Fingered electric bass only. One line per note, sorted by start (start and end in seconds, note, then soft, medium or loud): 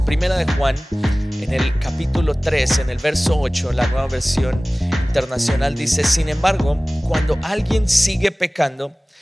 0.00 0.31 G#1 loud
0.36 0.58 D#2 medium
0.64 0.74 G#1 medium
0.91 1.42 G#2 medium
1.47 1.57 D#2 medium
1.75 1.85 G#1 medium
1.87 2.00 D#2 medium
2.03 2.13 C2 medium
2.15 2.53 F1 loud
2.58 2.80 C2 medium
2.86 2.96 F1 medium
3.14 3.64 F2 medium
3.69 3.79 C2 medium
3.97 4.19 F1 loud
4.25 4.35 F1 medium
4.37 4.76 A#1 loud
4.80 5.02 F2 medium
5.08 5.18 A#1 medium
5.36 5.87 A#2 medium
5.91 6.01 F2 medium
6.19 6.41 A#1 loud
6.47 6.57 A#1 medium
6.59 6.98 D#2 loud
7.03 7.24 A#1 loud
7.30 7.40 D#2 medium
7.58 8.09 A#1 medium
8.13 8.24 A#1 medium